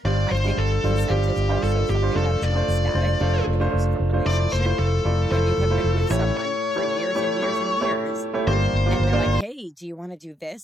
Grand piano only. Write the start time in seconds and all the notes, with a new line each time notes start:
0.05 G2 G3 D4 F4 C5
0.44 G3 D4 F4 C5
0.83 G3 D4 F4 C5
1.10 G3 D4 F4 C5
1.49 G3 D4 F4 C5
2.02 G3 D4 F4 C5
2.15 A3 D4 F4 C5
2.55 A3 D4 F4 C5
2.94 A3 D4 F4 C5
3.20 A3 D4 F4 C5
3.60 A3 D4 F4 C5
4.13 A3 D4 F4 C5
4.25 A3 E4 F4 C5
4.65 A3 E4 F4 C5
5.05 A3 E4 F4 D5
5.31 A3 E4 F4 C5
5.70 A3 E4 F4 C5
6.10 A2 A3 E4 G4 C#5
6.75 A3 E4 G4 C#5
7.15 A3 E4 G4 C#5
7.42 A3 E4 G4 C#5
7.81 A3 E4 G4 C#5
8.34 A3 E4 G4 C#5
8.47 G2 A#3 D4 F4 G4 D5
8.86 A#3 D4 F4 G4 D5
9.12 A#3 D4 F4 G4 D5